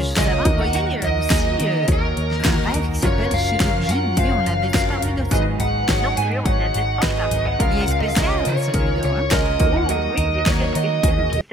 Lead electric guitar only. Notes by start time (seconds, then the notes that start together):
0.18 D#5
0.61 F#5
0.76 F#5
1.05 D#5
1.92 A#4
3.05 C#5
3.34 F5
3.91 F#5
4.19 F5
5.33 D#5
5.60 F#5
6.18 G#5
6.46 F#5
7.03 D#5
7.47 F#5
7.62 F5
7.81 F#5
7.92 F5
8.00 D#5
8.09 F5
8.19 D#5
8.48 C#5
9.05 C#5
9.34 D#5
9.77 F#5
9.91 D#5
10.49 C#5
10.76 D#5